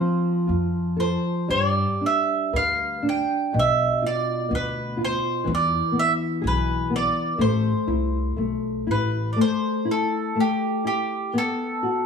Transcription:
Already playing: nylon-string guitar F3 C4, mandolin C5
0.47 upright bass F2, nylon-string guitar F4
0.97 nylon-string guitar A4, mandolin C5
1.48 upright bass G2, nylon-string guitar G3, mandolin C#5
1.68 mandolin D5
2.01 nylon-string guitar D4
2.06 mandolin E5
2.53 upright bass D2, nylon-string guitar B4, mandolin F5
3.02 nylon-string guitar D4
3.09 mandolin G5
3.53 upright bass B1, nylon-string guitar B2
3.59 mandolin E5
4.02 nylon-string guitar F4
4.06 mandolin D5
4.49 upright bass D2, nylon-string guitar B3
4.55 mandolin B4
4.97 nylon-string guitar F4
5.05 mandolin C5
5.44 upright bass E2, nylon-string guitar E3
5.55 mandolin D5
5.92 nylon-string guitar B3
5.99 mandolin E5
6.42 upright bass B1, nylon-string guitar G#4
6.47 mandolin B4
6.90 nylon-string guitar B3
6.96 mandolin D5
7.38 upright bass A1, nylon-string guitar A3, mandolin C5
7.87 upright bass C2, nylon-string guitar E4
8.36 upright bass B1, nylon-string guitar A3
8.87 upright bass A1, nylon-string guitar E4
8.91 mandolin B4
9.33 nylon-string guitar A3, mandolin D5
9.41 mandolin C5
9.85 nylon-string guitar E4
9.91 mandolin A4
10.35 nylon-string guitar A3
10.40 mandolin G4
10.85 nylon-string guitar E4, mandolin G4
11.33 nylon-string guitar B3
11.38 mandolin A4
11.83 nylon-string guitar F#4

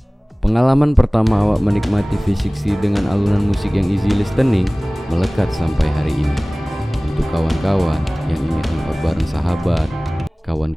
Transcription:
1.27 fingered electric bass G1, string section E3 A3 A#3 G4, clean electric guitar A#3 E4 A4, kick, closed hi-hat
1.40 muted clean electric guitar stroke, closed hi-hat
1.56 muted clean electric guitar stroke, closed hi-hat
1.69 fingered electric bass A#1, clean electric guitar A#3 E4 A#4, closed hi-hat
1.84 muted clean electric guitar stroke, kick, snare, clap
1.97 fingered electric bass D2, clean electric guitar A#3 E4 A#4, closed hi-hat
2.11 clean electric guitar A#3 E4 A4, open hi-hat
2.26 fingered electric bass G2, muted clean electric guitar stroke, closed hi-hat
2.40 fingered electric bass D2, muted clean electric guitar stroke, kick, closed hi-hat
2.53 muted clean electric guitar stroke, closed hi-hat
2.68 clean electric guitar A#3 E4 A4, closed hi-hat
2.82 muted clean electric guitar stroke, closed hi-hat
2.96 fingered electric bass G2, kick, snare, clap
3.11 muted clean electric guitar stroke, closed hi-hat
3.25 fingered electric bass G1, clean electric guitar A#3 E4 A4, closed hi-hat
3.40 fingered electric bass F1, muted clean electric guitar stroke, closed hi-hat
3.54 fingered electric bass G1, clean electric guitar A#3 E4 A#4, kick, closed hi-hat
3.68 muted clean electric guitar stroke, closed hi-hat
3.83 muted clean electric guitar stroke, closed hi-hat
3.96 fingered electric bass A#1, clean electric guitar A#3 E4 A4, closed hi-hat
4.11 muted clean electric guitar stroke, kick, snare, clap
4.25 fingered electric bass G1, clean electric guitar A#3 E4 A#4, closed hi-hat
4.39 clean electric guitar A#3 E4 A#4, open hi-hat
4.53 fingered electric bass A#1, muted clean electric guitar stroke, closed hi-hat
4.67 fingered electric bass C2, muted clean electric guitar stroke, kick, closed hi-hat
4.81 clean electric guitar A#3 E4 A4, closed hi-hat
4.95 clean electric guitar A#3 E4 A4, closed hi-hat
5.10 muted clean electric guitar stroke, closed hi-hat
5.24 muted clean electric guitar stroke, kick, snare, clap
5.38 fingered electric bass A#1, clean electric guitar A#3 E4 A4, closed hi-hat
5.51 fingered electric bass D2, string section C4 D4, clean electric guitar E4 G4 D5, closed hi-hat
5.66 fingered electric bass C2, muted clean electric guitar stroke, closed hi-hat
5.81 fingered electric bass D2, clean electric guitar E4 G4 C5, kick, closed hi-hat
5.95 muted clean electric guitar stroke, closed hi-hat
6.09 muted clean electric guitar stroke, closed hi-hat
6.23 fingered electric bass C2, clean electric guitar E4 G4 D5, closed hi-hat
6.37 muted clean electric guitar stroke, kick, snare, clap
6.51 fingered electric bass D2, clean electric guitar E4 G4 D5, closed hi-hat
6.65 clean electric guitar E4 G4 C5, open hi-hat
6.79 fingered electric bass A2, muted clean electric guitar stroke, closed hi-hat
6.94 fingered electric bass D2, muted clean electric guitar stroke, kick, closed hi-hat
7.08 muted clean electric guitar stroke, closed hi-hat
7.22 clean electric guitar E4 G4 C5, closed hi-hat
7.36 muted clean electric guitar stroke, closed hi-hat
7.50 fingered electric bass D3, kick, snare, clap
7.64 muted clean electric guitar stroke, closed hi-hat
7.78 fingered electric bass D2, clean electric guitar E4 G4 C5, closed hi-hat
7.92 fingered electric bass C2, muted clean electric guitar stroke, closed hi-hat
8.06 fingered electric bass D2, clean electric guitar E4 G4 D5, kick, closed hi-hat
8.21 muted clean electric guitar stroke, closed hi-hat
8.35 muted clean electric guitar stroke, closed hi-hat
8.48 fingered electric bass G2, clean electric guitar E4 G4 C5, closed hi-hat
8.62 muted clean electric guitar stroke, kick, snare, clap
8.77 fingered electric bass D2, clean electric guitar E4 G4 D5, closed hi-hat
8.92 clean electric guitar E4 G4 D5, open hi-hat
9.06 fingered electric bass G2, muted clean electric guitar stroke, closed hi-hat
9.20 fingered electric bass D3, muted clean electric guitar stroke, kick, closed hi-hat
9.34 fingered electric bass G2, muted clean electric guitar stroke, closed hi-hat
9.47 clean electric guitar E4 G4 C5, closed hi-hat
9.62 fingered electric bass A2, muted clean electric guitar stroke, closed hi-hat
9.77 muted clean electric guitar stroke, kick, snare
9.91 fingered electric bass D3, clean electric guitar E4 G4 C5
10.05 clean electric guitar E4 G4 D5, mid tom
10.19 fingered electric bass F1, muted clean electric guitar stroke, floor tom

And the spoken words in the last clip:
Pengalaman pertama awak menikmati V60 dengan alunan musik yang easy listening melekat sampai hari ini. Untuk kawan-kawan yang ingin hangout bareng sahabat, kawan